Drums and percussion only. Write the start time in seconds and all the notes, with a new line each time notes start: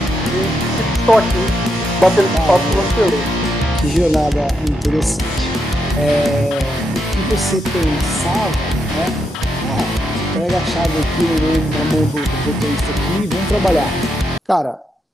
0.07 kick, crash
0.26 snare, crash
0.43 crash
0.61 crash
0.78 crash
0.95 kick, crash
1.13 crash
1.30 kick, crash
1.48 kick, crash
1.66 snare, crash
1.85 crash
2.02 crash
2.20 crash
2.37 kick, crash
2.55 crash
2.72 kick, crash
2.90 kick, crash
3.08 snare, crash
3.26 crash
3.44 snare
3.61 floor tom
3.78 kick, crash
3.96 kick
4.14 kick, snare, crash
4.32 kick
4.49 kick, crash
4.67 kick
4.85 kick, high tom
5.02 kick
5.20 kick, crash
5.38 kick
5.55 snare, open hi-hat
5.73 kick
5.90 kick, open hi-hat
6.26 snare, open hi-hat
6.61 kick, open hi-hat
6.96 snare, open hi-hat
7.13 kick
7.31 kick, open hi-hat
7.66 snare, open hi-hat
7.83 kick
8.00 kick, open hi-hat
8.35 snare, open hi-hat
8.54 kick
8.71 kick, open hi-hat
9.07 snare, open hi-hat
9.43 kick, open hi-hat
9.79 snare, open hi-hat
9.97 kick
10.15 snare
10.50 snare
10.67 snare
10.85 kick, open hi-hat, splash
11.03 kick
11.20 snare, open hi-hat
11.38 kick
11.54 kick, open hi-hat
11.90 snare, open hi-hat
12.25 kick, open hi-hat
12.62 snare, open hi-hat
12.79 kick
12.97 kick, open hi-hat
13.31 snare, open hi-hat
13.50 kick
13.68 kick, open hi-hat
14.03 snare, open hi-hat
14.21 kick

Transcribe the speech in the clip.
e, e estou aqui batendo esse Caramba, papo com você hoje. Que jornada interessante. É, o que você pensava, né? Ah, entrega a chave aqui no, na mão do, do motorista aqui e vamos trabalhar. Cara,